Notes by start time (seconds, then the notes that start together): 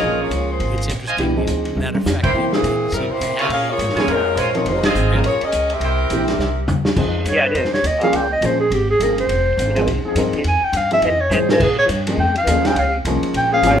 Already playing: C#4 F4 G#4 A#4 C#5 D#5 G#5
0.02 A#1 F3 A#3 C#4 G#4
0.21 A#3 F4 G#4 C#5
0.30 C#2, hi-hat pedal, ride
0.51 A#3 F4 G#4 C5
0.60 G#1, ride
0.78 ride
0.88 A#1, hi-hat pedal, ride
1.08 F4 C5 D#5 G#5
1.17 C2 E3 B3 D4 G4, ride
1.37 F3 C4 D#4 G#4
1.47 D2, hi-hat pedal, ride
1.65 ride
1.75 D#2, high tom
1.95 high tom
2.05 F2, snare, hi-hat pedal
2.23 A#3 E4 G4 A#4 C5 G5, kick, ride
2.33 C3 E3 A#3 C4 G5
2.53 E3 A#3 C4 G#4, snare
2.63 A#2, hi-hat pedal, ride
2.92 G2 G3 C4 E4 A#4, ride
3.10 A#3 E4 G4 C5, muted upright bass stroke
3.20 C3, hi-hat pedal, ride
3.38 C4 F4 G4 A#4 C#5 E5 G#5, ride
3.49 A#2 C#4 G#4 A#4 F5, ride
3.71 A#3 F4 G#4 C#5
3.78 G#2, hi-hat pedal, ride
3.89 snare
3.95 F3 A#3 C#4 F4 G#4 A#4 C#5 G#5, muted upright bass stroke, snare, ride
4.07 F2 G#3 C#4 F4 A#4, ride
4.36 A#1 G#3 C#4 F4 A#4 C5 C#5 G#5, hi-hat pedal, ride
4.55 F3 A#3 C4 D#4 F4 G#4 A#4 C#5, ride
4.65 F1 G#3 D#4 F4 C5, ride
4.83 F3 C4 D#4 F4 G#4 C5 D#5 G#5, snare, ride
4.95 G#1, hi-hat pedal
5.13 F3 G3 A#3 C4 C#4 D#4 G#4 A#4
5.23 A#1 A#3 F4 G#4 C#5, ride
5.41 C#4 G#4 A#4 D#5, muted upright bass stroke, ride
5.52 C#2, hi-hat pedal, ride
5.70 C4 G4 A#4 E5, ride
5.80 C2 E4 A#4 C5 G5, ride
6.10 A#1 E3 A#3 C4 G4, hi-hat pedal, ride
6.28 snare, ride
6.39 C2, snare
6.67 E2, floor tom, hi-hat pedal
6.85 snare
6.96 F2 F3 G#3 C4 D#4 G#4, kick, crash
7.25 G2 C#5, hi-hat pedal, ride
7.45 B4
7.54 F2 F3 C4 D#4 A#4 C5, ride
7.65 snare
7.73 C#5, snare
7.83 D#2 D#5, hi-hat pedal, ride
8.00 F3 G#3 A#3 C#4 G#4 F5, ride
8.13 C#2 G5, ride
8.33 D#5
8.41 A#1 F3 G#3 A#3 C#4 G#4, hi-hat pedal, ride
8.45 C5
8.60 G#4
8.70 G#1 G4, ride
8.91 G#4
8.99 G1 F3 A#3 C#4 G#4, hi-hat pedal, ride
9.03 A#4
9.18 C5, ride
9.28 F1, ride
9.57 G#1, hi-hat pedal, ride
9.76 F3 G#3 C4 D#4 G#4, ride
9.87 C2, ride
10.04 F3 C4 D#4 G#4, muted upright bass stroke
10.15 G2 F3 G#3 C4 D#4 A#4, hi-hat pedal, ride
10.33 muted upright bass stroke, ride
10.44 F2 G#5, ride
10.62 G5, muted upright bass stroke
10.72 G2, hi-hat pedal, ride
10.77 F5
10.91 F3 G#3 C4 D#4 G#4 E5, ride
11.02 F2 D#5, ride
11.21 C#5
11.30 G#2 F3 C4 D#4 G#4 C5, hi-hat pedal, high tom
11.49 A#4, snare
11.60 A#2 G#4, kick, crash
11.79 C#5
11.88 G2, hi-hat pedal, ride
12.07 F3 G#3 A#3 C#4 G#4, ride
12.17 F2 G5
12.35 F5, ride
12.46 D#2 F3 G#3 A#3 C#4 G#4, hi-hat pedal, ride
12.65 G5, snare, ride
12.75 C#2, ride
12.79 F5
13.05 C2 F3 G#3 A#3 C#4 G#4, hi-hat pedal, ride
13.23 muted upright bass stroke, ride
13.33 A#1 G5, ride
13.51 F3 A#3 C#4 G#4 F5
13.62 G#1 F3 G#3 A#3 C#4 F4, hi-hat pedal, ride